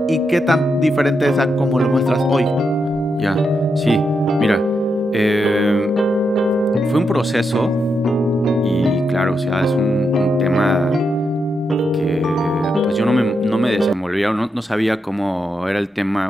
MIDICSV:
0, 0, Header, 1, 2, 480
1, 0, Start_track
1, 0, Tempo, 521739
1, 454, Time_signature, 4, 2, 24, 8
1, 12814, End_track
2, 0, Start_track
2, 0, Title_t, "Tine electric piano"
2, 0, Program_c, 0, 4
2, 0, Control_c, 0, 64, 127
2, 0, Note_on_c, 0, 59, 87
2, 0, Note_on_c, 0, 70, 77
2, 0, Note_on_c, 0, 73, 80
2, 0, Note_on_c, 0, 75, 91
2, 284, Note_off_c, 0, 59, 0
2, 288, Note_off_c, 0, 70, 0
2, 292, Note_off_c, 0, 73, 0
2, 296, Note_off_c, 0, 75, 0
2, 446, Note_on_c, 0, 49, 88
2, 454, Note_on_c, 0, 60, 75
2, 462, Note_on_c, 0, 65, 75
2, 468, Control_c, 0, 64, 0
2, 472, Note_on_c, 0, 75, 97
2, 647, Control_c, 0, 64, 127
2, 1030, Note_off_c, 0, 49, 0
2, 1034, Note_off_c, 0, 60, 0
2, 1038, Note_off_c, 0, 65, 0
2, 1043, Note_off_c, 0, 75, 0
2, 1165, Note_on_c, 0, 49, 89
2, 1173, Note_on_c, 0, 60, 79
2, 1181, Note_on_c, 0, 65, 77
2, 1191, Note_on_c, 0, 72, 96
2, 1557, Note_off_c, 0, 49, 0
2, 1561, Note_off_c, 0, 60, 0
2, 1566, Note_off_c, 0, 65, 0
2, 1570, Note_off_c, 0, 72, 0
2, 1644, Note_on_c, 0, 49, 89
2, 1653, Note_on_c, 0, 60, 81
2, 1661, Note_on_c, 0, 65, 78
2, 1669, Note_on_c, 0, 72, 94
2, 1898, Note_on_c, 0, 82, 64
2, 1901, Note_off_c, 0, 72, 0
2, 1903, Note_on_c, 0, 77, 54
2, 1939, Note_off_c, 0, 49, 0
2, 1944, Note_off_c, 0, 60, 0
2, 1948, Note_off_c, 0, 65, 0
2, 2015, Note_off_c, 0, 82, 0
2, 2018, Note_off_c, 0, 77, 0
2, 2023, Note_on_c, 0, 79, 69
2, 2029, Note_on_c, 0, 73, 62
2, 2131, Note_off_c, 0, 79, 0
2, 2134, Note_off_c, 0, 73, 0
2, 2138, Note_on_c, 0, 77, 70
2, 2144, Note_on_c, 0, 72, 59
2, 2255, Note_off_c, 0, 77, 0
2, 2258, Note_off_c, 0, 72, 0
2, 2264, Note_on_c, 0, 75, 66
2, 2270, Note_on_c, 0, 70, 57
2, 2365, Note_on_c, 0, 51, 87
2, 2373, Note_on_c, 0, 62, 77
2, 2383, Note_on_c, 0, 67, 78
2, 2388, Control_c, 0, 64, 0
2, 2391, Note_on_c, 0, 77, 94
2, 2490, Note_off_c, 0, 75, 0
2, 2493, Note_off_c, 0, 70, 0
2, 2552, Control_c, 0, 64, 127
2, 2949, Note_off_c, 0, 51, 0
2, 2953, Note_off_c, 0, 62, 0
2, 2958, Note_off_c, 0, 67, 0
2, 2963, Note_off_c, 0, 77, 0
2, 3085, Note_on_c, 0, 51, 86
2, 3094, Note_on_c, 0, 50, 77
2, 3103, Note_on_c, 0, 67, 79
2, 3111, Note_on_c, 0, 74, 75
2, 3163, Note_off_c, 0, 74, 0
2, 3169, Note_on_c, 0, 75, 94
2, 3478, Note_off_c, 0, 51, 0
2, 3482, Note_off_c, 0, 50, 0
2, 3486, Note_off_c, 0, 67, 0
2, 3519, Note_off_c, 0, 75, 0
2, 3564, Note_on_c, 0, 51, 86
2, 3574, Note_on_c, 0, 62, 80
2, 3581, Note_on_c, 0, 67, 82
2, 3590, Note_on_c, 0, 79, 94
2, 3859, Note_off_c, 0, 51, 0
2, 3864, Note_off_c, 0, 62, 0
2, 3868, Note_off_c, 0, 67, 0
2, 3872, Note_off_c, 0, 79, 0
2, 3929, Note_on_c, 0, 51, 86
2, 3937, Note_on_c, 0, 62, 79
2, 3946, Note_on_c, 0, 67, 79
2, 3956, Note_on_c, 0, 77, 90
2, 4043, Note_off_c, 0, 67, 0
2, 4047, Note_on_c, 0, 56, 90
2, 4049, Note_off_c, 0, 51, 0
2, 4053, Note_off_c, 0, 62, 0
2, 4054, Note_on_c, 0, 67, 85
2, 4062, Note_off_c, 0, 77, 0
2, 4063, Note_on_c, 0, 70, 81
2, 4068, Control_c, 0, 64, 0
2, 4072, Note_on_c, 0, 72, 98
2, 4216, Control_c, 0, 64, 127
2, 4820, Note_off_c, 0, 56, 0
2, 4824, Note_off_c, 0, 67, 0
2, 4828, Note_off_c, 0, 70, 0
2, 4833, Note_off_c, 0, 72, 0
2, 5002, Note_on_c, 0, 56, 89
2, 5011, Note_on_c, 0, 67, 80
2, 5020, Note_on_c, 0, 70, 78
2, 5029, Note_on_c, 0, 72, 93
2, 5396, Note_off_c, 0, 56, 0
2, 5400, Note_off_c, 0, 67, 0
2, 5405, Note_off_c, 0, 70, 0
2, 5409, Note_off_c, 0, 72, 0
2, 5486, Note_on_c, 0, 56, 88
2, 5494, Note_on_c, 0, 67, 79
2, 5504, Note_on_c, 0, 70, 79
2, 5512, Note_on_c, 0, 72, 93
2, 5780, Note_off_c, 0, 56, 0
2, 5784, Note_off_c, 0, 67, 0
2, 5789, Note_off_c, 0, 70, 0
2, 5793, Note_off_c, 0, 72, 0
2, 5850, Note_on_c, 0, 56, 84
2, 5860, Note_on_c, 0, 67, 76
2, 5869, Note_on_c, 0, 70, 75
2, 5876, Note_on_c, 0, 72, 96
2, 6141, Note_off_c, 0, 56, 0
2, 6145, Note_off_c, 0, 67, 0
2, 6150, Note_off_c, 0, 70, 0
2, 6154, Note_off_c, 0, 72, 0
2, 6204, Note_on_c, 0, 47, 81
2, 6212, Note_on_c, 0, 58, 77
2, 6221, Note_on_c, 0, 62, 62
2, 6227, Control_c, 0, 64, 0
2, 6230, Note_on_c, 0, 73, 94
2, 6277, Note_off_c, 0, 62, 0
2, 6279, Note_on_c, 0, 63, 77
2, 6407, Control_c, 0, 64, 127
2, 6789, Note_off_c, 0, 47, 0
2, 6793, Note_off_c, 0, 58, 0
2, 6802, Note_off_c, 0, 73, 0
2, 6826, Note_off_c, 0, 63, 0
2, 6927, Note_on_c, 0, 47, 90
2, 6936, Note_on_c, 0, 58, 82
2, 6944, Note_on_c, 0, 63, 77
2, 6953, Note_on_c, 0, 73, 93
2, 7319, Note_off_c, 0, 47, 0
2, 7323, Note_off_c, 0, 58, 0
2, 7327, Note_off_c, 0, 63, 0
2, 7331, Note_off_c, 0, 73, 0
2, 7403, Note_on_c, 0, 47, 88
2, 7413, Note_on_c, 0, 58, 75
2, 7422, Note_on_c, 0, 63, 81
2, 7430, Note_on_c, 0, 68, 95
2, 7699, Note_off_c, 0, 47, 0
2, 7703, Note_off_c, 0, 58, 0
2, 7708, Note_off_c, 0, 63, 0
2, 7712, Note_off_c, 0, 68, 0
2, 7769, Note_on_c, 0, 47, 86
2, 7778, Note_on_c, 0, 58, 78
2, 7787, Note_on_c, 0, 63, 78
2, 7795, Note_on_c, 0, 73, 91
2, 8060, Note_off_c, 0, 47, 0
2, 8065, Note_off_c, 0, 58, 0
2, 8069, Note_off_c, 0, 63, 0
2, 8073, Note_off_c, 0, 73, 0
2, 8122, Note_on_c, 0, 49, 85
2, 8132, Note_on_c, 0, 60, 79
2, 8140, Note_on_c, 0, 63, 62
2, 8147, Control_c, 0, 64, 0
2, 8149, Note_on_c, 0, 75, 91
2, 8197, Note_off_c, 0, 63, 0
2, 8198, Note_on_c, 0, 65, 78
2, 8297, Control_c, 0, 64, 127
2, 8708, Note_off_c, 0, 49, 0
2, 8713, Note_off_c, 0, 60, 0
2, 8722, Note_off_c, 0, 75, 0
2, 8746, Note_off_c, 0, 65, 0
2, 8846, Note_on_c, 0, 49, 84
2, 8854, Note_on_c, 0, 60, 78
2, 8864, Note_on_c, 0, 65, 79
2, 8872, Note_on_c, 0, 72, 99
2, 9238, Note_off_c, 0, 49, 0
2, 9242, Note_off_c, 0, 60, 0
2, 9247, Note_off_c, 0, 65, 0
2, 9251, Note_off_c, 0, 72, 0
2, 9325, Note_on_c, 0, 49, 87
2, 9333, Note_on_c, 0, 60, 78
2, 9341, Note_on_c, 0, 65, 81
2, 9351, Note_on_c, 0, 75, 98
2, 9620, Note_off_c, 0, 49, 0
2, 9624, Note_off_c, 0, 60, 0
2, 9628, Note_off_c, 0, 65, 0
2, 9632, Note_off_c, 0, 75, 0
2, 9688, Note_on_c, 0, 49, 85
2, 9697, Note_on_c, 0, 60, 74
2, 9705, Note_on_c, 0, 65, 80
2, 9714, Note_on_c, 0, 75, 93
2, 9980, Note_off_c, 0, 49, 0
2, 9984, Note_off_c, 0, 60, 0
2, 9988, Note_off_c, 0, 65, 0
2, 9992, Note_off_c, 0, 75, 0
2, 10043, Note_on_c, 0, 51, 84
2, 10051, Note_on_c, 0, 62, 77
2, 10059, Note_on_c, 0, 65, 61
2, 10066, Control_c, 0, 64, 0
2, 10069, Note_on_c, 0, 77, 94
2, 10117, Note_off_c, 0, 65, 0
2, 10119, Note_on_c, 0, 67, 79
2, 10248, Control_c, 0, 64, 127
2, 10628, Note_off_c, 0, 51, 0
2, 10632, Note_off_c, 0, 62, 0
2, 10642, Note_off_c, 0, 77, 0
2, 10666, Note_off_c, 0, 67, 0
2, 10764, Note_on_c, 0, 51, 87
2, 10771, Note_on_c, 0, 62, 81
2, 10780, Note_on_c, 0, 67, 82
2, 10789, Note_on_c, 0, 69, 75
2, 10841, Note_off_c, 0, 69, 0
2, 10848, Note_on_c, 0, 70, 94
2, 11157, Note_off_c, 0, 51, 0
2, 11161, Note_off_c, 0, 62, 0
2, 11165, Note_off_c, 0, 67, 0
2, 11199, Note_off_c, 0, 70, 0
2, 11258, Note_on_c, 0, 86, 69
2, 11263, Note_on_c, 0, 81, 59
2, 11375, Note_off_c, 0, 86, 0
2, 11378, Note_off_c, 0, 81, 0
2, 11383, Note_on_c, 0, 82, 68
2, 11388, Note_on_c, 0, 77, 60
2, 11609, Note_off_c, 0, 82, 0
2, 11612, Note_off_c, 0, 77, 0
2, 11625, Note_on_c, 0, 79, 67
2, 11630, Note_on_c, 0, 74, 54
2, 11726, Note_on_c, 0, 56, 89
2, 11735, Note_on_c, 0, 67, 79
2, 11744, Note_on_c, 0, 70, 80
2, 11746, Control_c, 0, 64, 0
2, 11751, Note_on_c, 0, 71, 76
2, 11803, Note_off_c, 0, 71, 0
2, 11810, Note_on_c, 0, 72, 97
2, 11850, Note_off_c, 0, 79, 0
2, 11853, Note_off_c, 0, 74, 0
2, 11883, Control_c, 0, 64, 127
2, 12500, Note_off_c, 0, 56, 0
2, 12505, Note_off_c, 0, 67, 0
2, 12509, Note_off_c, 0, 70, 0
2, 12542, Note_off_c, 0, 72, 0
2, 12687, Note_on_c, 0, 56, 84
2, 12696, Note_on_c, 0, 67, 80
2, 12704, Note_on_c, 0, 70, 81
2, 12712, Note_on_c, 0, 72, 78
2, 12763, Note_off_c, 0, 72, 0
2, 12770, Note_on_c, 0, 74, 98
2, 12814, Note_off_c, 0, 56, 0
2, 12814, Note_off_c, 0, 67, 0
2, 12814, Note_off_c, 0, 70, 0
2, 12814, Note_off_c, 0, 74, 0
2, 12814, End_track
0, 0, End_of_file